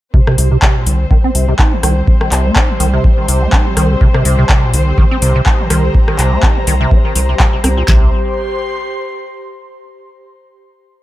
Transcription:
0.14 0.21 C3 loud
0.14 7.84 G3 medium
0.14 7.84 C4 medium
0.14 7.87 G4 medium
0.14 7.84 C5 medium
0.14 kick loud
0.27 0.36 C3 loud
0.27 cross-stick medium
0.38 0.57 C2 loud
0.38 0.49 C3 medium
0.38 open hi-hat loud
0.51 0.57 C3 loud
0.51 7.88 C5 medium
0.62 0.77 C3 medium
0.62 kick loud
0.62 clap loud
0.76 0.88 A#2 medium
0.86 1.06 C2 loud
0.86 1.01 D#3 loud
0.86 open hi-hat loud
1.00 1.09 D3 medium
1.00 5.06 C6 medium
1.11 1.18 D#3 loud
1.11 kick loud
1.24 1.30 C4 loud
1.35 1.54 C2 medium
1.35 1.46 C3 medium
1.35 open hi-hat loud
1.48 1.54 C3 loud
1.59 1.74 D#4 medium
1.59 kick loud
1.59 clap loud
1.73 1.81 D#3 medium
1.83 2.02 C2 loud
1.83 1.98 D#3 loud
1.83 cross-stick medium
1.83 open hi-hat loud
1.97 2.09 D3 medium
2.07 2.15 F3 medium
2.07 kick loud
2.21 2.30 D#3 medium
2.21 cross-stick medium
2.32 2.51 C2 loud
2.32 2.47 C3 medium
2.32 clap medium
2.32 open hi-hat loud
2.45 2.57 A#3 medium
2.56 2.71 D#4 loud
2.56 kick loud
2.56 clap loud
2.69 2.78 D#3 medium
2.80 2.99 C2 loud
2.80 2.87 D#3 loud
2.80 open hi-hat loud
2.94 3.06 C3 loud
3.04 3.12 G3 medium
3.04 kick loud
3.18 3.27 D#3 medium
3.28 3.48 C2 loud
3.28 3.43 C3 medium
3.28 open hi-hat loud
3.42 3.54 A#3 medium
3.53 3.68 D#4 loud
3.53 kick loud
3.53 clap loud
3.66 3.75 D#3 medium
3.77 3.96 C2 medium
3.77 3.92 D#3 loud
3.77 cross-stick medium
3.77 open hi-hat loud
3.90 3.96 C3 loud
4.01 4.08 C3 loud
4.01 kick loud
4.14 4.23 C3 loud
4.14 cross-stick medium
4.25 4.44 C2 loud
4.25 4.36 C3 medium
4.25 open hi-hat loud
4.39 4.45 C3 loud
4.49 4.64 C3 medium
4.49 kick loud
4.49 clap loud
4.63 4.75 A#2 medium
4.74 4.93 C2 loud
4.74 4.89 D#3 loud
4.74 open hi-hat loud
4.87 4.96 D3 medium
4.92 7.88 A#5 medium
4.98 5.05 D#3 loud
4.98 kick loud
5.11 5.17 C4 loud
5.22 5.41 C2 medium
5.22 5.33 C3 medium
5.22 open hi-hat loud
5.36 5.41 C3 loud
5.46 5.61 D#4 medium
5.46 kick loud
5.46 clap loud
5.60 5.69 D#3 medium
5.70 5.90 C2 loud
5.70 5.85 D#3 loud
5.70 cross-stick medium
5.70 open hi-hat loud
5.84 5.96 D3 medium
5.95 6.02 F3 medium
5.95 kick loud
6.08 6.17 D#3 medium
6.08 cross-stick medium
6.19 6.38 C2 medium
6.19 6.34 C3 medium
6.19 clap medium
6.19 open hi-hat loud
6.32 6.44 A#3 medium
6.43 6.58 D#4 loud
6.43 kick loud
6.43 clap loud
6.56 6.65 D#3 medium
6.67 6.86 C2 loud
6.67 6.75 D#3 loud
6.67 open hi-hat loud
6.81 6.93 C3 loud
6.91 6.99 G3 medium
6.91 kick loud
7.05 7.14 D#3 medium
7.15 7.35 C2 loud
7.15 7.20 D#3 medium
7.15 open hi-hat loud
7.29 7.35 C3 medium
7.40 7.47 C3 medium
7.40 kick loud
7.40 clap loud
7.53 7.59 C3 medium
7.64 7.83 C2 loud
7.64 7.68 C4 medium
7.64 cross-stick medium
7.64 open hi-hat loud
7.77 7.83 A#2 medium
7.88 8.11 C2 loud
7.88 8.11 C3 medium
7.88 8.11 G3 medium
7.88 8.11 C4 medium
7.88 9.78 G4 medium
7.88 8.11 C5 medium
7.88 kick loud
7.88 snare loud
7.88 clap medium
7.96 9.78 C5 medium
8.04 9.78 C6 medium

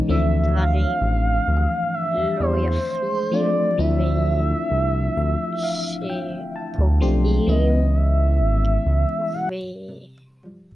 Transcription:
0.00 0.11 E3 medium
0.00 0.10 G#3 medium
0.00 0.11 B3 medium
0.00 0.11 C#4 medium
0.00 0.10 D#4 medium
0.08 0.85 D2 loud
0.08 1.80 E3 medium
0.08 1.79 F3 medium
0.08 1.79 A3 medium
0.08 1.80 C4 medium
0.08 1.80 D4 medium
0.08 0.58 E5 loud
0.56 1.96 F5 loud
1.01 1.39 A1 medium
1.48 1.67 D2 medium
1.94 2.42 E5 loud
2.17 2.26 E2 soft
2.40 2.78 E2 loud
2.40 3.35 C5 medium
3.31 3.74 F3 medium
3.31 3.75 A3 medium
3.31 3.75 C4 medium
3.31 3.75 D4 medium
3.31 3.76 F4 medium
3.31 3.81 D5 medium
3.78 4.54 D2 loud
3.78 5.48 F3 medium
3.78 5.49 A3 medium
3.78 5.49 C4 medium
3.78 5.49 D4 medium
3.78 5.50 E4 medium
3.78 7.02 E5 loud
4.71 5.08 C2 loud
5.17 5.36 D2 medium
5.17 5.60 E5 medium
5.63 6.06 F5 medium
6.10 6.52 G5 medium
6.56 6.98 A5 medium
6.78 7.03 D2 medium
7.00 7.39 B1 medium
7.00 7.44 F3 medium
7.00 7.44 A3 medium
7.00 7.44 C4 medium
7.00 7.44 D4 medium
7.00 7.45 G4 medium
7.00 7.45 C6 medium
7.47 8.42 C#2 loud
7.47 9.17 E3 medium
7.47 9.18 G#3 medium
7.47 9.18 B3 medium
7.47 9.18 C#4 medium
7.47 9.19 E4 medium
7.47 7.96 D#5 loud
7.95 9.35 E5 loud
8.40 8.78 G#1 loud
8.86 9.05 C#2 medium
9.33 9.49 F#5 loud

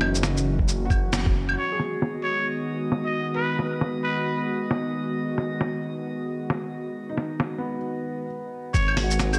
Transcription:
0.00 1.56 F#1 medium
0.00 1.54 E3 medium
0.00 1.54 F#3 medium
0.00 1.54 C#4 medium
0.00 1.60 C#4 medium
0.00 1.60 D#4 medium
0.00 1.54 F#4 medium
0.00 snare medium
0.00 claves medium
0.15 shaker medium
0.23 snare medium
0.23 shaker medium
0.37 shaker medium
0.59 kick medium
0.68 shaker medium
0.85 1.53 F#4 medium
0.90 kick loud
0.90 claves soft
0.90 shaker soft
1.13 snare loud
1.13 shaker medium
1.26 kick loud
1.49 claves medium
1.57 8.25 D#3 medium
1.57 8.25 G#3 medium
1.57 8.25 B3 medium
1.57 8.25 F#4 medium
1.57 1.81 C#5 medium
1.57 8.29 D#5 medium
1.57 crash medium
1.72 2.39 G#4 medium
1.80 snare medium
2.02 snare medium
2.24 2.48 C#5 medium
2.92 snare medium
3.05 3.29 D#5 medium
3.35 3.63 B4 medium
3.35 3.60 B4 medium
3.59 snare medium
3.65 4.34 B4 soft
3.81 snare medium
4.04 4.40 B4 medium
4.71 snare loud
5.38 snare medium
5.61 snare medium
6.50 snare loud
7.09 7.76 D#4 medium
7.17 snare medium
7.40 snare medium
7.58 8.25 B3 medium
8.74 9.39 G#1 medium
8.74 9.39 D#3 medium
8.74 9.39 G#3 medium
8.74 9.39 B3 medium
8.74 9.39 F#4 medium
8.74 8.98 C#5 medium
8.74 kick loud
8.74 shaker medium
8.88 claves medium
8.97 snare medium
8.97 open hi-hat medium
9.03 9.39 F#4 medium
9.11 shaker medium
9.20 snare loud
9.20 shaker medium
9.33 9.39 G#4 medium
9.33 claves medium
9.33 shaker medium

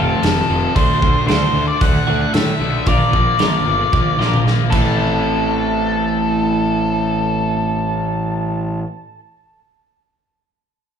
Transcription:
0.00 0.13 F1 medium
0.00 0.21 F2 medium
0.00 0.22 C3 medium
0.00 0.22 F3 medium
0.00 0.22 A3 medium
0.00 0.75 A3 medium
0.00 0.22 C4 medium
0.00 0.23 F4 medium
0.00 0.78 A4 medium
0.22 0.40 F1 medium
0.22 0.47 F2 medium
0.22 0.48 C3 loud
0.22 0.48 F3 loud
0.22 muted clean electric guitar stroke soft
0.22 snare loud
0.22 open hi-hat medium
0.48 0.66 F1 medium
0.48 0.73 F2 medium
0.48 0.74 C3 medium
0.48 0.74 F3 medium
0.48 muted clean electric guitar stroke soft
0.75 0.92 D2 medium
0.75 1.01 D3 medium
0.75 1.02 D3 medium
0.75 1.01 A3 medium
0.75 1.02 A3 medium
0.75 1.02 D4 medium
0.75 1.03 F#4 loud
0.75 1.26 C5 medium
0.75 kick loud
0.75 open hi-hat soft
1.02 1.18 D2 medium
1.02 1.26 D3 medium
1.02 1.26 A3 medium
1.02 1.28 D4 medium
1.02 muted clean electric guitar stroke soft
1.02 kick medium
1.26 1.44 D2 medium
1.26 1.52 D3 medium
1.26 1.54 D3 medium
1.26 1.53 A3 medium
1.26 1.55 A3 medium
1.26 1.55 D4 loud
1.26 1.55 D4 medium
1.26 1.55 F#4 medium
1.26 1.67 C5 medium
1.26 snare loud
1.26 open hi-hat soft
1.53 1.70 D2 medium
1.53 1.80 D3 medium
1.53 1.80 A3 medium
1.53 1.81 D4 medium
1.53 muted clean electric guitar stroke soft
1.68 1.80 D5 medium
1.81 1.98 D2 medium
1.81 2.07 D3 medium
1.81 2.07 A3 medium
1.81 2.08 D4 medium
1.81 2.20 F#5 medium
1.81 muted clean electric guitar stroke soft
1.81 kick loud
1.81 open hi-hat medium
2.07 2.25 D2 medium
2.07 2.32 D3 medium
2.07 2.33 D3 medium
2.07 2.33 A3 medium
2.07 2.33 D4 medium
2.07 2.34 D4 medium
2.07 2.33 F#4 medium
2.21 2.33 F#5 medium
2.33 2.51 A2 medium
2.33 2.59 D3 medium
2.33 2.60 A3 loud
2.33 2.61 D4 medium
2.33 2.86 E5 loud
2.33 muted clean electric guitar stroke soft
2.33 snare loud
2.33 open hi-hat soft
2.60 2.77 B1 medium
2.60 2.85 D3 medium
2.60 2.86 A3 medium
2.60 2.86 D4 medium
2.60 muted clean electric guitar stroke medium
2.86 3.03 A#1 medium
2.86 3.10 A#2 medium
2.86 3.13 D3 medium
2.86 3.11 F3 medium
2.86 3.11 A#3 medium
2.86 3.13 A#3 medium
2.86 3.13 D4 medium
2.86 3.13 F4 medium
2.86 4.42 D5 medium
2.86 kick medium
2.86 open hi-hat soft
3.11 3.30 A#1 medium
3.11 3.38 A#2 medium
3.11 3.38 F3 medium
3.11 3.38 A#3 medium
3.11 muted clean electric guitar stroke medium
3.11 kick medium
3.39 3.57 A#1 medium
3.39 3.64 A#2 medium
3.39 3.66 D3 medium
3.39 3.65 F3 medium
3.39 3.66 A#3 medium
3.39 3.65 D4 medium
3.39 3.66 F4 loud
3.39 snare loud
3.39 open hi-hat soft
3.66 3.82 G1 medium
3.66 3.91 A#2 medium
3.66 3.92 F3 medium
3.66 3.92 A#3 medium
3.66 muted clean electric guitar stroke soft
3.92 4.09 A#1 medium
3.92 4.18 A#2 medium
3.92 4.19 F3 medium
3.92 4.19 A#3 medium
3.92 muted clean electric guitar stroke soft
3.92 kick loud
4.18 4.35 A#1 medium
4.18 4.44 A#2 medium
4.18 4.46 D3 medium
4.18 4.45 F3 medium
4.18 4.46 A#3 medium
4.18 4.45 A#3 medium
4.18 4.46 D4 medium
4.18 4.45 F4 medium
4.18 snare medium
4.34 mid tom medium
4.45 4.62 A#1 medium
4.45 4.70 A#2 medium
4.45 4.72 F3 medium
4.45 4.72 A#3 loud
4.45 muted clean electric guitar stroke soft
4.45 snare medium
4.70 8.81 A1 medium
4.70 8.83 A2 medium
4.70 8.84 A2 medium
4.70 8.84 E3 medium
4.70 8.86 E3 medium
4.70 8.84 A3 medium
4.70 8.86 C4 medium
4.70 8.87 E4 medium
4.70 8.79 A4 medium
4.70 kick loud
4.70 crash medium
4.75 8.87 A3 medium

